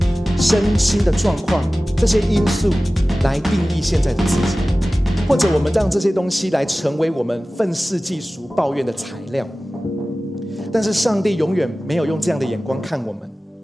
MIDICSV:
0, 0, Header, 1, 8, 480
1, 0, Start_track
1, 0, Tempo, 491803
1, 12, Time_signature, 4, 2, 24, 8
1, 12559, End_track
2, 0, Start_track
2, 0, Title_t, "Synth bell"
2, 0, Program_c, 0, 98
2, 6487, Note_on_c, 0, 84, 80
2, 7165, Note_off_c, 0, 84, 0
2, 8302, Note_on_c, 0, 84, 82
2, 8390, Note_off_c, 0, 84, 0
2, 8409, Note_on_c, 0, 87, 83
2, 9086, Note_off_c, 0, 87, 0
2, 12559, End_track
3, 0, Start_track
3, 0, Title_t, "Ambient pad"
3, 0, Program_c, 1, 92
3, 5771, Note_on_c, 1, 65, 69
3, 5773, Note_on_c, 1, 61, 72
3, 5775, Note_on_c, 1, 56, 81
3, 5775, Note_on_c, 1, 70, 88
3, 12559, Note_off_c, 1, 56, 0
3, 12559, Note_off_c, 1, 61, 0
3, 12559, Note_off_c, 1, 65, 0
3, 12559, Note_off_c, 1, 70, 0
3, 12559, End_track
4, 0, Start_track
4, 0, Title_t, "Tine electric piano"
4, 0, Program_c, 2, 4
4, 380, Note_on_c, 2, 51, 91
4, 381, Note_on_c, 2, 56, 85
4, 381, Note_on_c, 2, 60, 88
4, 381, Note_on_c, 2, 65, 99
4, 477, Note_off_c, 2, 51, 0
4, 478, Note_off_c, 2, 56, 0
4, 478, Note_off_c, 2, 60, 0
4, 478, Note_off_c, 2, 65, 0
4, 2303, Note_on_c, 2, 51, 87
4, 2303, Note_on_c, 2, 56, 81
4, 2304, Note_on_c, 2, 65, 100
4, 2305, Note_on_c, 2, 60, 84
4, 2399, Note_off_c, 2, 51, 0
4, 2399, Note_off_c, 2, 56, 0
4, 2399, Note_off_c, 2, 65, 0
4, 2400, Note_off_c, 2, 60, 0
4, 4220, Note_on_c, 2, 56, 83
4, 4221, Note_on_c, 2, 51, 94
4, 4221, Note_on_c, 2, 65, 104
4, 4222, Note_on_c, 2, 60, 84
4, 4318, Note_off_c, 2, 51, 0
4, 4318, Note_off_c, 2, 56, 0
4, 4318, Note_off_c, 2, 60, 0
4, 4318, Note_off_c, 2, 65, 0
4, 5180, Note_on_c, 2, 56, 82
4, 5181, Note_on_c, 2, 51, 88
4, 5181, Note_on_c, 2, 60, 83
4, 5181, Note_on_c, 2, 65, 99
4, 5277, Note_off_c, 2, 56, 0
4, 5278, Note_off_c, 2, 51, 0
4, 5278, Note_off_c, 2, 60, 0
4, 5278, Note_off_c, 2, 65, 0
4, 5769, Note_on_c, 2, 56, 67
4, 5769, Note_on_c, 2, 61, 59
4, 5769, Note_on_c, 2, 65, 63
4, 5770, Note_on_c, 2, 70, 75
4, 9584, Note_off_c, 2, 56, 0
4, 9584, Note_off_c, 2, 61, 0
4, 9584, Note_off_c, 2, 65, 0
4, 9585, Note_off_c, 2, 70, 0
4, 9609, Note_on_c, 2, 56, 68
4, 9609, Note_on_c, 2, 65, 65
4, 9610, Note_on_c, 2, 61, 65
4, 9610, Note_on_c, 2, 70, 75
4, 12559, Note_off_c, 2, 56, 0
4, 12559, Note_off_c, 2, 61, 0
4, 12559, Note_off_c, 2, 65, 0
4, 12559, Note_off_c, 2, 70, 0
4, 12559, End_track
5, 0, Start_track
5, 0, Title_t, "Reed electric piano"
5, 0, Program_c, 3, 4
5, 0, Control_c, 3, 64, 127
5, 0, Note_on_c, 3, 51, 76
5, 0, Note_on_c, 3, 53, 77
5, 0, Note_on_c, 3, 56, 82
5, 0, Note_on_c, 3, 58, 73
5, 0, Note_on_c, 3, 65, 77
5, 13, Note_off_c, 3, 53, 0
5, 13, Note_on_c, 3, 53, 84
5, 241, Note_off_c, 3, 53, 0
5, 257, Note_off_c, 3, 65, 0
5, 257, Note_on_c, 3, 65, 74
5, 367, Note_off_c, 3, 65, 0
5, 386, Note_off_c, 3, 58, 0
5, 386, Note_on_c, 3, 58, 76
5, 480, Note_off_c, 3, 58, 0
5, 626, Note_off_c, 3, 51, 0
5, 626, Note_on_c, 3, 51, 74
5, 721, Note_off_c, 3, 51, 0
5, 740, Note_on_c, 3, 53, 79
5, 858, Note_off_c, 3, 53, 0
5, 1216, Note_off_c, 3, 56, 0
5, 1216, Note_on_c, 3, 56, 77
5, 1337, Note_off_c, 3, 56, 0
5, 1588, Note_on_c, 3, 51, 73
5, 1681, Note_off_c, 3, 51, 0
5, 1698, Note_on_c, 3, 53, 79
5, 1818, Note_off_c, 3, 53, 0
5, 1935, Note_on_c, 3, 53, 85
5, 2162, Note_off_c, 3, 53, 0
5, 2178, Note_on_c, 3, 65, 76
5, 2288, Note_off_c, 3, 65, 0
5, 2305, Note_on_c, 3, 58, 73
5, 2400, Note_off_c, 3, 58, 0
5, 2546, Note_on_c, 3, 51, 77
5, 2640, Note_off_c, 3, 51, 0
5, 2657, Note_on_c, 3, 53, 78
5, 2777, Note_off_c, 3, 53, 0
5, 3137, Note_on_c, 3, 56, 79
5, 3257, Note_off_c, 3, 56, 0
5, 3506, Note_on_c, 3, 51, 75
5, 3600, Note_off_c, 3, 51, 0
5, 3615, Note_on_c, 3, 53, 76
5, 3736, Note_off_c, 3, 53, 0
5, 3856, Note_on_c, 3, 53, 81
5, 4083, Note_off_c, 3, 53, 0
5, 4095, Note_on_c, 3, 65, 77
5, 4206, Note_off_c, 3, 65, 0
5, 4225, Note_on_c, 3, 58, 77
5, 4320, Note_off_c, 3, 58, 0
5, 4462, Note_on_c, 3, 51, 76
5, 4559, Note_off_c, 3, 51, 0
5, 4575, Note_on_c, 3, 53, 79
5, 4696, Note_off_c, 3, 53, 0
5, 5049, Note_on_c, 3, 56, 81
5, 5173, Note_off_c, 3, 56, 0
5, 5419, Note_on_c, 3, 51, 78
5, 5517, Note_off_c, 3, 51, 0
5, 5531, Note_on_c, 3, 53, 79
5, 5654, Note_off_c, 3, 53, 0
5, 5783, Control_c, 3, 64, 0
5, 12559, End_track
6, 0, Start_track
6, 0, Title_t, "Fingered electric bass"
6, 0, Program_c, 4, 33
6, 0, Note_on_c, 4, 29, 87
6, 206, Note_off_c, 4, 29, 0
6, 253, Note_on_c, 4, 29, 99
6, 565, Note_off_c, 4, 29, 0
6, 625, Note_on_c, 4, 29, 101
6, 925, Note_off_c, 4, 29, 0
6, 972, Note_on_c, 4, 29, 90
6, 1285, Note_off_c, 4, 29, 0
6, 1449, Note_on_c, 4, 39, 100
6, 1763, Note_off_c, 4, 39, 0
6, 1821, Note_on_c, 4, 29, 87
6, 2123, Note_off_c, 4, 29, 0
6, 2171, Note_on_c, 4, 29, 102
6, 2484, Note_off_c, 4, 29, 0
6, 2541, Note_on_c, 4, 29, 104
6, 2843, Note_off_c, 4, 29, 0
6, 2892, Note_on_c, 4, 29, 92
6, 3205, Note_off_c, 4, 29, 0
6, 3371, Note_on_c, 4, 39, 100
6, 3684, Note_off_c, 4, 39, 0
6, 3741, Note_on_c, 4, 29, 90
6, 4043, Note_off_c, 4, 29, 0
6, 4091, Note_on_c, 4, 29, 104
6, 4404, Note_off_c, 4, 29, 0
6, 4461, Note_on_c, 4, 29, 97
6, 4764, Note_off_c, 4, 29, 0
6, 4809, Note_on_c, 4, 29, 93
6, 5123, Note_off_c, 4, 29, 0
6, 5291, Note_on_c, 4, 39, 78
6, 5604, Note_off_c, 4, 39, 0
6, 5662, Note_on_c, 4, 36, 82
6, 5742, Note_off_c, 4, 36, 0
6, 12559, End_track
7, 0, Start_track
7, 0, Title_t, "Muted fingered electric bass strokes"
7, 1341, Note_on_c, 9, 29, 44
7, 1438, Note_off_c, 9, 29, 0
7, 3263, Note_on_c, 9, 29, 44
7, 3360, Note_off_c, 9, 29, 0
7, 5176, Note_on_c, 9, 29, 44
7, 5273, Note_off_c, 9, 29, 0
7, 12559, End_track
8, 0, Start_track
8, 0, Title_t, "Drums"
8, 12, Note_on_c, 9, 46, 82
8, 13, Note_on_c, 9, 36, 111
8, 17, Note_on_c, 9, 82, 50
8, 110, Note_off_c, 9, 46, 0
8, 111, Note_off_c, 9, 36, 0
8, 114, Note_off_c, 9, 82, 0
8, 148, Note_on_c, 9, 82, 29
8, 245, Note_off_c, 9, 82, 0
8, 255, Note_on_c, 9, 38, 41
8, 255, Note_on_c, 9, 42, 68
8, 352, Note_off_c, 9, 38, 0
8, 352, Note_off_c, 9, 42, 0
8, 383, Note_on_c, 9, 82, 60
8, 481, Note_off_c, 9, 82, 0
8, 491, Note_on_c, 9, 38, 114
8, 491, Note_on_c, 9, 42, 89
8, 495, Note_on_c, 9, 39, 101
8, 495, Note_on_c, 9, 82, 49
8, 589, Note_off_c, 9, 38, 0
8, 589, Note_off_c, 9, 42, 0
8, 592, Note_off_c, 9, 39, 0
8, 592, Note_off_c, 9, 82, 0
8, 623, Note_on_c, 9, 82, 29
8, 624, Note_on_c, 9, 38, 58
8, 720, Note_off_c, 9, 82, 0
8, 721, Note_off_c, 9, 38, 0
8, 733, Note_on_c, 9, 36, 98
8, 734, Note_on_c, 9, 42, 69
8, 831, Note_off_c, 9, 36, 0
8, 832, Note_off_c, 9, 42, 0
8, 859, Note_on_c, 9, 82, 60
8, 863, Note_on_c, 9, 38, 46
8, 957, Note_off_c, 9, 82, 0
8, 961, Note_off_c, 9, 38, 0
8, 972, Note_on_c, 9, 42, 87
8, 973, Note_on_c, 9, 36, 113
8, 973, Note_on_c, 9, 82, 50
8, 1070, Note_off_c, 9, 36, 0
8, 1070, Note_off_c, 9, 42, 0
8, 1071, Note_off_c, 9, 82, 0
8, 1102, Note_on_c, 9, 82, 30
8, 1103, Note_on_c, 9, 38, 48
8, 1200, Note_off_c, 9, 82, 0
8, 1201, Note_off_c, 9, 38, 0
8, 1214, Note_on_c, 9, 38, 47
8, 1214, Note_on_c, 9, 42, 66
8, 1312, Note_off_c, 9, 38, 0
8, 1312, Note_off_c, 9, 42, 0
8, 1342, Note_on_c, 9, 82, 59
8, 1440, Note_off_c, 9, 82, 0
8, 1450, Note_on_c, 9, 38, 111
8, 1450, Note_on_c, 9, 42, 89
8, 1455, Note_on_c, 9, 39, 101
8, 1455, Note_on_c, 9, 82, 49
8, 1547, Note_off_c, 9, 38, 0
8, 1547, Note_off_c, 9, 42, 0
8, 1552, Note_off_c, 9, 39, 0
8, 1552, Note_off_c, 9, 82, 0
8, 1584, Note_on_c, 9, 82, 30
8, 1682, Note_off_c, 9, 82, 0
8, 1689, Note_on_c, 9, 42, 66
8, 1786, Note_off_c, 9, 42, 0
8, 1826, Note_on_c, 9, 82, 58
8, 1923, Note_off_c, 9, 82, 0
8, 1928, Note_on_c, 9, 42, 86
8, 1931, Note_on_c, 9, 36, 112
8, 1938, Note_on_c, 9, 82, 53
8, 2026, Note_off_c, 9, 42, 0
8, 2029, Note_off_c, 9, 36, 0
8, 2035, Note_off_c, 9, 82, 0
8, 2057, Note_on_c, 9, 38, 41
8, 2069, Note_on_c, 9, 82, 30
8, 2155, Note_off_c, 9, 38, 0
8, 2167, Note_off_c, 9, 82, 0
8, 2168, Note_on_c, 9, 42, 69
8, 2265, Note_off_c, 9, 42, 0
8, 2306, Note_on_c, 9, 82, 61
8, 2404, Note_off_c, 9, 82, 0
8, 2409, Note_on_c, 9, 38, 119
8, 2409, Note_on_c, 9, 42, 86
8, 2417, Note_on_c, 9, 39, 100
8, 2417, Note_on_c, 9, 82, 52
8, 2507, Note_off_c, 9, 38, 0
8, 2507, Note_off_c, 9, 42, 0
8, 2514, Note_off_c, 9, 39, 0
8, 2514, Note_off_c, 9, 82, 0
8, 2543, Note_on_c, 9, 82, 29
8, 2641, Note_off_c, 9, 82, 0
8, 2648, Note_on_c, 9, 38, 44
8, 2648, Note_on_c, 9, 42, 68
8, 2746, Note_off_c, 9, 38, 0
8, 2746, Note_off_c, 9, 42, 0
8, 2782, Note_on_c, 9, 82, 61
8, 2880, Note_off_c, 9, 82, 0
8, 2892, Note_on_c, 9, 42, 87
8, 2893, Note_on_c, 9, 36, 111
8, 2893, Note_on_c, 9, 82, 51
8, 2990, Note_off_c, 9, 36, 0
8, 2990, Note_off_c, 9, 42, 0
8, 2990, Note_off_c, 9, 82, 0
8, 3020, Note_on_c, 9, 38, 52
8, 3022, Note_on_c, 9, 82, 32
8, 3118, Note_off_c, 9, 38, 0
8, 3120, Note_off_c, 9, 82, 0
8, 3132, Note_on_c, 9, 36, 93
8, 3132, Note_on_c, 9, 42, 69
8, 3229, Note_off_c, 9, 36, 0
8, 3229, Note_off_c, 9, 42, 0
8, 3263, Note_on_c, 9, 82, 61
8, 3360, Note_off_c, 9, 82, 0
8, 3369, Note_on_c, 9, 38, 117
8, 3369, Note_on_c, 9, 42, 85
8, 3375, Note_on_c, 9, 39, 99
8, 3375, Note_on_c, 9, 82, 50
8, 3466, Note_off_c, 9, 38, 0
8, 3466, Note_off_c, 9, 42, 0
8, 3472, Note_off_c, 9, 39, 0
8, 3472, Note_off_c, 9, 82, 0
8, 3499, Note_on_c, 9, 38, 44
8, 3504, Note_on_c, 9, 82, 31
8, 3596, Note_off_c, 9, 38, 0
8, 3601, Note_off_c, 9, 82, 0
8, 3611, Note_on_c, 9, 42, 69
8, 3708, Note_off_c, 9, 42, 0
8, 3747, Note_on_c, 9, 82, 63
8, 3845, Note_off_c, 9, 82, 0
8, 3846, Note_on_c, 9, 46, 83
8, 3850, Note_on_c, 9, 36, 114
8, 3859, Note_on_c, 9, 82, 52
8, 3944, Note_off_c, 9, 46, 0
8, 3948, Note_off_c, 9, 36, 0
8, 3957, Note_off_c, 9, 82, 0
8, 3989, Note_on_c, 9, 82, 30
8, 4087, Note_off_c, 9, 82, 0
8, 4088, Note_on_c, 9, 38, 93
8, 4088, Note_on_c, 9, 42, 67
8, 4154, Note_off_c, 9, 38, 0
8, 4154, Note_off_c, 9, 42, 0
8, 4154, Note_on_c, 9, 38, 91
8, 4154, Note_on_c, 9, 42, 70
8, 4217, Note_off_c, 9, 38, 0
8, 4217, Note_off_c, 9, 42, 0
8, 4217, Note_on_c, 9, 38, 88
8, 4217, Note_on_c, 9, 42, 69
8, 4229, Note_on_c, 9, 82, 67
8, 4273, Note_off_c, 9, 38, 0
8, 4273, Note_off_c, 9, 42, 0
8, 4273, Note_on_c, 9, 38, 87
8, 4273, Note_on_c, 9, 42, 67
8, 4327, Note_off_c, 9, 82, 0
8, 4328, Note_off_c, 9, 38, 0
8, 4328, Note_off_c, 9, 42, 0
8, 4328, Note_on_c, 9, 38, 118
8, 4328, Note_on_c, 9, 42, 92
8, 4335, Note_on_c, 9, 39, 96
8, 4335, Note_on_c, 9, 82, 54
8, 4425, Note_off_c, 9, 38, 0
8, 4425, Note_off_c, 9, 42, 0
8, 4433, Note_off_c, 9, 39, 0
8, 4433, Note_off_c, 9, 82, 0
8, 4461, Note_on_c, 9, 38, 59
8, 4466, Note_on_c, 9, 82, 31
8, 4559, Note_off_c, 9, 38, 0
8, 4563, Note_off_c, 9, 82, 0
8, 4570, Note_on_c, 9, 42, 69
8, 4571, Note_on_c, 9, 36, 97
8, 4668, Note_off_c, 9, 42, 0
8, 4669, Note_off_c, 9, 36, 0
8, 4702, Note_on_c, 9, 38, 46
8, 4704, Note_on_c, 9, 82, 65
8, 4800, Note_off_c, 9, 38, 0
8, 4802, Note_off_c, 9, 82, 0
8, 4807, Note_on_c, 9, 42, 89
8, 4810, Note_on_c, 9, 36, 114
8, 4812, Note_on_c, 9, 82, 52
8, 4904, Note_off_c, 9, 42, 0
8, 4907, Note_off_c, 9, 36, 0
8, 4910, Note_off_c, 9, 82, 0
8, 4939, Note_on_c, 9, 38, 51
8, 4945, Note_on_c, 9, 82, 33
8, 5036, Note_off_c, 9, 38, 0
8, 5042, Note_off_c, 9, 82, 0
8, 5047, Note_on_c, 9, 38, 47
8, 5047, Note_on_c, 9, 42, 69
8, 5145, Note_off_c, 9, 38, 0
8, 5145, Note_off_c, 9, 42, 0
8, 5182, Note_on_c, 9, 82, 62
8, 5279, Note_off_c, 9, 82, 0
8, 5288, Note_on_c, 9, 38, 116
8, 5288, Note_on_c, 9, 42, 84
8, 5292, Note_on_c, 9, 39, 98
8, 5292, Note_on_c, 9, 82, 51
8, 5385, Note_off_c, 9, 38, 0
8, 5385, Note_off_c, 9, 42, 0
8, 5389, Note_off_c, 9, 39, 0
8, 5389, Note_off_c, 9, 82, 0
8, 5422, Note_on_c, 9, 82, 31
8, 5520, Note_off_c, 9, 82, 0
8, 5531, Note_on_c, 9, 42, 66
8, 5629, Note_off_c, 9, 42, 0
8, 5660, Note_on_c, 9, 82, 64
8, 5758, Note_off_c, 9, 82, 0
8, 5771, Note_on_c, 9, 42, 73
8, 5868, Note_off_c, 9, 42, 0
8, 5902, Note_on_c, 9, 38, 35
8, 6000, Note_off_c, 9, 38, 0
8, 6014, Note_on_c, 9, 42, 59
8, 6112, Note_off_c, 9, 42, 0
8, 6253, Note_on_c, 9, 42, 74
8, 6350, Note_off_c, 9, 42, 0
8, 6490, Note_on_c, 9, 38, 38
8, 6490, Note_on_c, 9, 42, 59
8, 6588, Note_off_c, 9, 38, 0
8, 6588, Note_off_c, 9, 42, 0
8, 6734, Note_on_c, 9, 42, 76
8, 6832, Note_off_c, 9, 42, 0
8, 6862, Note_on_c, 9, 38, 46
8, 6960, Note_off_c, 9, 38, 0
8, 6972, Note_on_c, 9, 42, 60
8, 7070, Note_off_c, 9, 42, 0
8, 7212, Note_on_c, 9, 42, 74
8, 7310, Note_off_c, 9, 42, 0
8, 7342, Note_on_c, 9, 38, 37
8, 7440, Note_off_c, 9, 38, 0
8, 7451, Note_on_c, 9, 42, 58
8, 7548, Note_off_c, 9, 42, 0
8, 7692, Note_on_c, 9, 46, 72
8, 7790, Note_off_c, 9, 46, 0
8, 7930, Note_on_c, 9, 38, 38
8, 7930, Note_on_c, 9, 42, 59
8, 8028, Note_off_c, 9, 38, 0
8, 8028, Note_off_c, 9, 42, 0
8, 8170, Note_on_c, 9, 42, 77
8, 8267, Note_off_c, 9, 42, 0
8, 8297, Note_on_c, 9, 38, 53
8, 8395, Note_off_c, 9, 38, 0
8, 8410, Note_on_c, 9, 42, 60
8, 8508, Note_off_c, 9, 42, 0
8, 8540, Note_on_c, 9, 38, 41
8, 8638, Note_off_c, 9, 38, 0
8, 8648, Note_on_c, 9, 42, 79
8, 8746, Note_off_c, 9, 42, 0
8, 8779, Note_on_c, 9, 38, 44
8, 8877, Note_off_c, 9, 38, 0
8, 8890, Note_on_c, 9, 38, 41
8, 8890, Note_on_c, 9, 42, 59
8, 8987, Note_off_c, 9, 38, 0
8, 8987, Note_off_c, 9, 42, 0
8, 9128, Note_on_c, 9, 42, 74
8, 9226, Note_off_c, 9, 42, 0
8, 9371, Note_on_c, 9, 42, 59
8, 9469, Note_off_c, 9, 42, 0
8, 9504, Note_on_c, 9, 38, 46
8, 9601, Note_off_c, 9, 38, 0
8, 9614, Note_on_c, 9, 42, 77
8, 9711, Note_off_c, 9, 42, 0
8, 9742, Note_on_c, 9, 38, 37
8, 9840, Note_off_c, 9, 38, 0
8, 9855, Note_on_c, 9, 42, 58
8, 9952, Note_off_c, 9, 42, 0
8, 10094, Note_on_c, 9, 42, 75
8, 10191, Note_off_c, 9, 42, 0
8, 10333, Note_on_c, 9, 38, 39
8, 10333, Note_on_c, 9, 42, 61
8, 10430, Note_off_c, 9, 38, 0
8, 10430, Note_off_c, 9, 42, 0
8, 10572, Note_on_c, 9, 42, 81
8, 10670, Note_off_c, 9, 42, 0
8, 10702, Note_on_c, 9, 38, 44
8, 10800, Note_off_c, 9, 38, 0
8, 10812, Note_on_c, 9, 42, 60
8, 10909, Note_off_c, 9, 42, 0
8, 11050, Note_on_c, 9, 42, 74
8, 11148, Note_off_c, 9, 42, 0
8, 11177, Note_on_c, 9, 38, 36
8, 11275, Note_off_c, 9, 38, 0
8, 11289, Note_on_c, 9, 42, 61
8, 11386, Note_off_c, 9, 42, 0
8, 11526, Note_on_c, 9, 46, 73
8, 11624, Note_off_c, 9, 46, 0
8, 11770, Note_on_c, 9, 38, 37
8, 11770, Note_on_c, 9, 42, 60
8, 11868, Note_off_c, 9, 38, 0
8, 11868, Note_off_c, 9, 42, 0
8, 12009, Note_on_c, 9, 42, 78
8, 12107, Note_off_c, 9, 42, 0
8, 12140, Note_on_c, 9, 38, 52
8, 12237, Note_off_c, 9, 38, 0
8, 12251, Note_on_c, 9, 42, 63
8, 12349, Note_off_c, 9, 42, 0
8, 12382, Note_on_c, 9, 38, 40
8, 12479, Note_off_c, 9, 38, 0
8, 12492, Note_on_c, 9, 42, 77
8, 12559, Note_off_c, 9, 42, 0
8, 12559, End_track
0, 0, End_of_file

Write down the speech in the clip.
身心的状况这些因素，来定义现在的自己。或者我们让这些东西来成为我们愤世嫉俗、抱怨的材料，但是上帝永远没有用这样的眼光看我们，